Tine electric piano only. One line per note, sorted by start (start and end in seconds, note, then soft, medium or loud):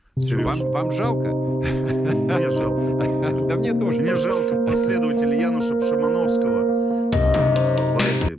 0.17 1.02 C3 medium
0.39 0.81 D#4 medium
0.60 1.91 C5 medium
0.82 1.24 D#4 medium
1.04 1.46 C3 medium
1.26 2.11 D#4 medium
1.47 1.68 C3 medium
1.69 1.89 C3 medium
1.91 2.76 C3 medium
2.13 2.55 D#4 medium
2.34 3.65 C5 loud
2.56 2.98 D#4 medium
2.77 3.20 C3 medium
2.99 3.65 D#4 medium
3.21 3.41 C3 medium
3.43 3.65 C3 medium
3.65 4.51 A#3 medium
3.86 4.28 A#4 medium
4.08 5.39 C5 medium
4.29 4.72 A#4 medium
4.52 4.94 A#3 medium
4.73 5.59 A#4 medium
4.95 5.16 A#3 medium
5.17 5.37 A#3 medium
5.38 6.24 A#3 medium
5.60 6.02 A#4 medium
5.82 7.12 C5 medium
6.04 6.46 A#4 medium
6.26 6.68 A#3 medium
6.47 7.13 A#4 medium
6.69 6.89 A#3 medium
6.91 7.12 A#3 medium
7.12 7.98 C3 medium
7.34 7.77 D#4 medium
7.56 8.29 C5 medium
7.78 8.20 D#4 medium
7.99 8.29 C3 medium
8.21 8.29 D#4 medium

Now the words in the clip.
Сереж. Вам, вам жалко? Мне жалко, да. Мне жалко. Да мне тоже. Мне жалко последователей Януша Пшимановского, а, Вайды.